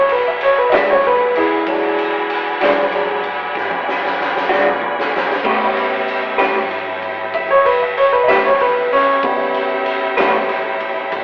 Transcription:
0.00 0.70 B1 medium
0.00 1.63 D4 medium
0.00 1.63 F#4 medium
0.00 1.63 G#4 medium
0.00 1.63 B4 medium
0.09 0.25 B4 medium
0.09 ride medium
0.28 0.41 E5 medium
0.41 0.57 C#5 medium
0.41 ride medium
0.58 0.72 B4 medium
0.70 1.64 D2 medium
0.70 0.92 G#3 medium
0.70 0.91 D4 medium
0.70 0.91 F#4 medium
0.70 0.73 D#5 medium
0.70 ride medium
0.74 0.92 E3 medium
0.74 0.88 E5 medium
0.74 snare loud
0.90 1.04 C#5 medium
1.04 1.36 B4 medium
1.04 ride medium
1.35 3.21 E4 medium
1.35 3.21 G#4 medium
1.35 ride medium
1.66 2.58 E2 medium
1.66 2.58 F#3 soft
1.66 2.58 G#3 soft
1.66 5.41 D4 medium
1.66 2.58 D4 medium
1.66 5.41 F#4 medium
1.66 5.41 G#4 medium
1.66 5.41 B4 medium
1.66 kick loud
1.66 ride medium
1.98 ride medium
2.30 ride medium
2.61 3.53 F#2 medium
2.61 2.81 E3 medium
2.61 2.80 G#3 medium
2.61 2.80 D4 medium
2.61 2.80 F#4 medium
2.61 snare loud
2.61 ride medium
2.92 3.22 F#3 soft
2.92 3.22 G#3 soft
2.92 3.22 D4 soft
2.92 ride medium
3.23 kick medium
3.23 ride medium
3.55 4.47 G#2 medium
3.55 kick loud
3.55 snare medium
3.71 high tom medium
3.89 snare medium
4.05 snare medium
4.20 snare medium
4.36 snare medium
4.49 5.41 B2 medium
4.49 4.70 E3 medium
4.49 4.69 G#3 medium
4.49 4.69 D4 medium
4.49 4.69 F#4 medium
4.49 snare medium
4.66 mid tom medium
4.81 mid tom medium
5.00 snare medium
5.16 snare loud
5.32 snare medium
5.44 6.36 A2 medium
5.44 5.63 A3 medium
5.44 9.19 B3 soft
5.44 5.63 C#4 medium
5.44 9.19 C#4 medium
5.44 8.91 C#4 medium
5.44 9.19 E4 medium
5.44 9.19 G4 medium
5.44 9.19 G4 soft
5.44 5.64 G4 medium
5.44 9.19 B4 medium
5.44 5.64 B4 medium
5.44 kick loud
5.44 crash medium
5.44 ride loud
5.77 ride medium
6.08 ride medium
6.38 7.31 G2 medium
6.38 6.59 A3 medium
6.38 6.59 C#4 medium
6.38 6.58 G4 medium
6.38 6.58 B4 medium
6.38 snare loud
6.38 ride medium
6.71 ride medium
7.02 kick medium
7.02 ride medium
7.34 8.26 F#2 medium
7.34 7.49 E5 medium
7.34 kick loud
7.34 ride medium
7.51 7.65 C#5 medium
7.66 7.80 B4 medium
7.66 ride medium
7.82 7.96 E5 medium
7.97 8.12 C#5 medium
7.97 ride medium
8.13 8.27 B4 medium
8.23 8.27 D#5 medium
8.28 9.20 E2 medium
8.28 8.48 A3 medium
8.28 8.48 C#4 medium
8.28 8.47 G4 medium
8.28 8.47 B4 medium
8.28 8.43 E5 medium
8.28 snare loud
8.28 ride medium
8.45 8.59 C#5 medium
8.60 8.91 B4 medium
8.60 ride medium
8.92 9.23 C#4 medium
8.92 snare soft
8.92 ride medium
9.23 10.15 C#2 medium
9.23 10.14 G3 soft
9.23 10.14 B3 soft
9.23 11.23 C#4 medium
9.23 10.14 C#4 soft
9.23 11.23 E4 medium
9.23 11.23 G4 medium
9.23 11.23 B4 medium
9.23 kick loud
9.23 ride medium
9.54 ride medium
9.86 ride medium
10.17 11.09 F#1 medium
10.17 10.46 G3 soft
10.17 10.37 A3 medium
10.17 10.46 B3 soft
10.17 10.46 C#4 soft
10.17 10.37 C#4 medium
10.17 10.37 G4 medium
10.17 10.36 B4 medium
10.17 snare loud
10.17 ride medium
10.49 ride medium
10.80 kick medium
10.80 ride medium
11.12 11.23 G1 medium
11.12 kick loud
11.12 ride medium

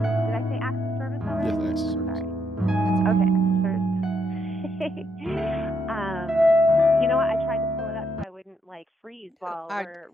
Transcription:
0.00 1.31 A2 medium
0.00 1.25 B3 soft
0.00 1.34 C#4 soft
0.00 2.72 E4 soft
0.00 1.35 F#4 soft
0.00 2.70 F#5 medium
1.21 2.67 E2 medium
1.21 5.14 G#3 soft
1.26 2.61 B3 soft
1.26 2.64 D#4 soft
2.57 5.36 G#2 medium
2.57 6.50 F#3 soft
2.62 5.38 B3 soft
2.62 5.40 D#4 soft
2.68 5.41 G#5 medium
4.03 5.35 F#5 medium
5.25 6.67 D2 medium
5.25 6.69 A3 soft
5.31 6.73 C4 soft
5.31 6.75 E4 soft
5.37 8.24 F#5 medium
6.28 8.24 E5 medium
6.68 8.24 D2 soft
6.68 8.24 A3 soft
6.74 8.24 C4 soft
6.74 8.24 E4 soft
6.79 8.24 D5 medium
7.78 8.24 C5 medium
8.18 8.24 E2 soft
8.18 8.24 G#3 soft

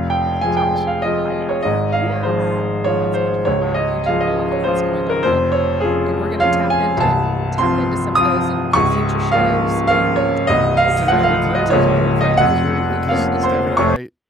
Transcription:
0.00 1.61 F1 soft
0.00 1.60 F2 soft
0.00 0.11 F5 medium
0.10 0.41 G5 medium
0.41 1.00 F3 soft
0.41 1.00 G#3 soft
0.41 1.00 F4 soft
0.41 0.57 G#5 medium
0.57 0.87 G5 medium
0.87 1.03 F5 medium
1.02 1.61 F3 soft
1.02 1.61 G#3 soft
1.02 1.61 F4 soft
1.02 1.49 D#5 medium
1.49 1.64 C#5 medium
1.63 3.43 G#1 soft
1.63 3.43 G#2 medium
1.63 1.94 D#5 medium
1.92 2.24 F5 medium
2.23 2.83 F3 soft
2.23 2.83 G#3 soft
2.23 2.83 F4 soft
2.23 2.85 C5 medium
2.84 3.43 F3 soft
2.84 3.43 G#3 soft
2.84 3.43 F4 soft
2.84 3.15 C#5 medium
3.14 3.45 C5 medium
3.45 5.22 C#1 soft
3.45 5.22 C#2 medium
3.45 3.76 C#5 medium
3.74 4.06 D#5 medium
4.06 4.63 F3 soft
4.06 4.63 G#3 soft
4.06 4.63 F4 soft
4.06 4.22 F5 medium
4.21 4.51 D#5 medium
4.51 4.66 C#5 medium
4.64 5.21 F3 soft
4.64 5.21 G#3 soft
4.64 5.22 F4 soft
4.64 5.09 C5 medium
5.10 5.25 A#4 medium
5.23 6.99 F1 medium
5.23 6.99 F2 medium
5.23 5.53 C5 medium
5.52 5.83 C#5 medium
5.80 6.39 F3 soft
5.80 6.39 C#4 soft
5.80 6.39 F4 soft
5.80 6.42 G#4 medium
6.40 6.99 F3 soft
6.40 6.99 C#4 soft
6.40 6.72 F5 medium
6.44 7.00 F4 medium
6.70 7.02 G#5 medium
6.97 8.69 C2 medium
6.97 7.60 A5 medium
7.03 8.72 C1 medium
7.58 8.14 F3 soft
7.58 8.14 C4 soft
7.58 8.14 F4 soft
7.58 8.17 C6 medium
8.15 8.72 F3 medium
8.15 8.73 C4 medium
8.15 8.73 F4 medium
8.15 8.75 D#6 loud
8.73 10.45 C#1 medium
8.73 10.45 C#2 medium
8.73 9.32 C#6 loud
9.31 9.85 F3 soft
9.31 9.86 A#3 soft
9.31 9.86 F4 soft
9.31 9.86 F5 medium
9.87 10.46 F3 medium
9.87 10.46 A#3 medium
9.87 10.46 F4 medium
9.87 10.18 F5 loud
10.16 10.48 C#5 medium
10.47 11.69 C1 medium
10.47 11.68 C2 medium
10.47 10.79 D#5 loud
10.77 11.09 F5 loud
11.08 11.68 F3 soft
11.08 11.69 A3 soft
11.08 11.69 F4 soft
11.08 11.24 F#5 medium
11.23 11.55 F5 medium
11.55 11.71 D#5 medium
11.70 12.38 C#1 medium
11.70 12.38 C#2 medium
11.70 12.35 F3 soft
11.70 12.36 A#3 soft
11.70 12.36 F4 soft
11.70 12.21 C#5 medium
12.21 12.39 D#5 medium
12.37 13.76 F1 medium
12.37 13.75 F2 medium
12.37 13.09 F#5 loud
13.09 13.76 F3 soft
13.09 13.76 A#3 soft
13.09 13.76 C#4 soft
13.09 13.96 F5 medium
13.43 13.76 C5 medium
13.43 13.78 C6 medium
13.77 13.96 F1 medium
13.77 13.96 F2 medium
13.77 13.96 F3 soft
13.77 13.96 A3 soft
13.77 13.96 C4 soft
13.77 13.96 C#5 medium
13.77 13.96 C#6 medium

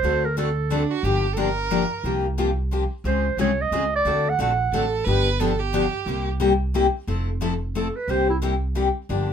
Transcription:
0.00 0.84 D2 medium
0.00 0.24 D3 medium
0.00 0.24 A3 medium
0.00 0.26 C5 loud
0.04 0.25 C4 medium
0.04 0.25 F#4 medium
0.04 0.25 A4 medium
0.25 0.37 A#4 medium
0.37 0.48 D3 medium
0.37 0.48 A3 medium
0.37 0.48 C4 medium
0.37 0.49 F#4 medium
0.37 0.87 A4 medium
0.37 0.49 A4 medium
0.70 0.81 D3 medium
0.70 0.82 A3 medium
0.70 0.82 C4 medium
0.70 0.92 D4 medium
0.70 0.82 F#4 medium
0.70 0.82 A4 medium
0.91 1.06 F#4 medium
1.03 1.84 G1 medium
1.03 1.25 D3 medium
1.03 1.25 F3 medium
1.03 1.25 A#3 medium
1.03 1.25 D4 medium
1.03 1.34 G4 medium
1.03 1.25 G4 medium
1.33 1.48 D3 medium
1.33 1.48 F3 medium
1.33 1.48 A#3 medium
1.33 1.39 A4 medium
1.37 1.48 D4 medium
1.37 1.49 G4 medium
1.37 2.04 A#4 medium
1.71 1.82 D3 medium
1.71 1.82 F3 medium
1.71 1.82 A#3 medium
1.71 1.82 D4 medium
1.71 1.82 G4 medium
2.04 2.84 C2 medium
2.04 2.25 C3 medium
2.04 2.25 F3 medium
2.04 2.26 A#3 medium
2.04 2.26 F4 medium
2.04 2.26 G4 medium
2.38 2.49 C3 medium
2.38 2.49 F3 medium
2.38 2.49 A#3 medium
2.38 2.49 F4 medium
2.38 2.50 G4 medium
2.71 2.82 C3 medium
2.71 2.83 F3 medium
2.71 2.83 A#3 medium
2.71 2.83 F4 medium
2.71 2.83 G4 medium
3.04 3.31 C#2 medium
3.04 3.26 C#3 medium
3.04 3.26 G#3 medium
3.04 3.26 C4 medium
3.04 3.26 F4 medium
3.04 3.26 G#4 medium
3.04 3.37 C5 medium
3.37 3.66 C2 medium
3.37 3.49 C#3 medium
3.37 3.50 G#3 medium
3.37 3.50 C4 medium
3.37 3.50 F4 medium
3.37 3.50 G#4 medium
3.37 3.63 C#5 medium
3.62 3.94 D#5 medium
3.71 4.00 C#2 medium
3.71 3.83 C#3 medium
3.71 3.83 G#3 medium
3.71 3.84 C4 medium
3.71 3.84 F4 medium
3.71 3.84 G#4 medium
3.96 4.31 D5 medium
4.05 4.32 D2 medium
4.05 4.26 D3 medium
4.05 4.26 A3 medium
4.05 4.27 C4 medium
4.05 4.27 F#4 medium
4.05 4.27 A4 medium
4.30 4.41 F#5 medium
4.39 4.67 A#1 medium
4.39 4.50 D3 medium
4.39 4.50 A3 medium
4.39 4.51 C4 medium
4.39 4.51 F#4 medium
4.39 4.51 A4 medium
4.39 4.91 F#5 medium
4.72 5.01 A1 medium
4.72 4.84 D3 medium
4.72 4.84 A3 medium
4.72 4.84 C4 medium
4.72 4.84 F#4 medium
4.72 5.06 A4 medium
4.72 4.85 A4 medium
5.04 5.87 G1 medium
5.04 5.27 D3 medium
5.04 5.27 F3 medium
5.04 5.28 B3 medium
5.04 5.28 D4 medium
5.04 5.28 G4 medium
5.04 5.41 B4 loud
5.40 5.51 D3 medium
5.40 5.51 F3 medium
5.40 5.51 B3 medium
5.40 5.52 D4 medium
5.40 5.52 G4 loud
5.40 5.60 A4 medium
5.59 6.27 G4 medium
5.73 5.84 D3 medium
5.73 5.85 F3 medium
5.73 5.85 B3 medium
5.73 5.85 D4 loud
5.73 5.85 G4 medium
6.06 6.87 C2 medium
6.06 6.28 C3 medium
6.06 6.28 G3 medium
6.06 6.28 A#3 medium
6.06 6.28 E4 medium
6.06 6.29 G4 medium
6.40 6.51 C3 medium
6.40 6.51 G3 medium
6.40 6.52 A#3 medium
6.40 6.52 E4 medium
6.40 6.52 G4 medium
6.74 6.85 C3 medium
6.74 6.85 G3 medium
6.74 6.86 A#3 medium
6.74 6.86 E4 medium
6.74 6.86 G4 medium
7.07 7.88 F1 medium
7.07 7.28 F3 medium
7.07 7.29 A3 medium
7.07 7.29 C4 medium
7.07 7.29 E4 medium
7.07 7.29 A4 medium
7.41 7.52 F3 medium
7.41 7.53 A3 medium
7.41 7.53 C4 medium
7.41 7.53 E4 medium
7.41 7.53 A4 medium
7.75 7.86 F3 medium
7.75 7.86 A3 medium
7.75 7.87 C4 medium
7.75 7.87 E4 medium
7.75 7.98 A4 medium
7.75 7.87 A4 medium
7.96 8.12 B4 medium
8.08 8.89 C2 medium
8.08 8.29 C3 medium
8.08 8.30 G3 medium
8.08 8.30 A#3 medium
8.08 8.30 E4 medium
8.08 8.30 G4 medium
8.08 8.29 C5 medium
8.30 8.38 E4 medium
8.42 8.53 C3 medium
8.42 8.53 G3 medium
8.42 8.54 A#3 medium
8.42 8.54 E4 medium
8.42 8.54 G4 medium
8.75 8.87 C3 medium
8.75 8.87 G3 medium
8.75 8.87 A#3 medium
8.75 8.87 E4 medium
8.75 8.87 G4 medium
9.09 9.32 G1 medium
9.09 9.30 D3 medium
9.09 9.30 F3 medium
9.09 9.31 A#3 medium
9.09 9.31 D4 medium
9.09 9.31 G4 medium

